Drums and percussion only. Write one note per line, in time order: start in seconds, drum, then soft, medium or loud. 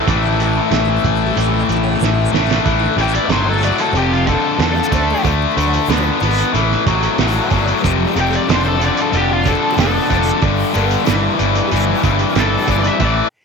0.08 kick loud
0.08 closed hi-hat medium
0.40 closed hi-hat medium
0.72 snare loud
0.72 closed hi-hat medium
1.05 kick medium
1.05 closed hi-hat medium
1.37 closed hi-hat medium
1.69 closed hi-hat medium
2.03 snare medium
2.34 snare medium
2.51 snare medium
2.66 kick loud
2.66 closed hi-hat medium
2.98 closed hi-hat medium
3.15 closed hi-hat medium
3.29 snare loud
3.29 closed hi-hat medium
3.63 closed hi-hat medium
3.78 closed hi-hat medium
3.95 closed hi-hat medium
4.12 snare soft
4.27 kick medium
4.27 closed hi-hat medium
4.60 snare loud
4.60 closed hi-hat medium
4.92 kick medium
4.92 closed hi-hat medium
5.25 kick loud
5.25 closed hi-hat medium
5.58 closed hi-hat medium
5.74 closed hi-hat medium
5.90 snare loud
5.90 closed hi-hat medium
6.22 closed hi-hat medium
6.38 closed hi-hat medium
6.55 closed hi-hat medium
6.71 snare soft
6.87 kick medium
6.87 closed hi-hat medium
7.03 closed hi-hat medium
7.18 snare loud
7.18 closed hi-hat medium
7.50 kick medium
7.50 closed hi-hat medium
7.68 closed hi-hat medium
7.84 kick loud
7.84 closed hi-hat medium
8.16 closed hi-hat medium
8.33 closed hi-hat medium
8.49 snare loud
8.49 closed hi-hat medium
8.81 closed hi-hat medium
8.97 closed hi-hat medium
9.13 closed hi-hat medium
9.45 kick medium
9.45 closed hi-hat medium
9.78 snare loud
9.78 closed hi-hat medium
10.10 kick medium
10.10 closed hi-hat medium
10.42 kick loud
10.42 closed hi-hat medium
10.74 closed hi-hat medium
10.91 closed hi-hat medium
11.06 snare loud
11.06 closed hi-hat medium
11.39 closed hi-hat medium
11.55 closed hi-hat medium
11.71 closed hi-hat medium
12.03 kick medium
12.03 closed hi-hat medium
12.19 closed hi-hat medium
12.35 snare loud
12.35 closed hi-hat medium
12.68 kick medium
12.68 closed hi-hat medium
12.84 closed hi-hat medium
13.00 kick loud
13.00 closed hi-hat medium